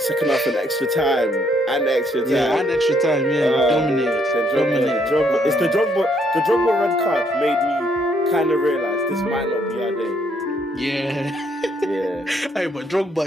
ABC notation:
X:1
M:4/4
L:1/16
Q:1/4=92
K:Bb
V:1 name="Clarinet"
B d2 c B2 A c B c2 d B A G2 | [K:Dm] B2 c2 B2 f2 G d3 c d e2 | ^c2 d2 c f a2 F f2 e d e f2 | F2 G2 F2 d2 G, B A2 G F2 E |
D12- D2 z2 |]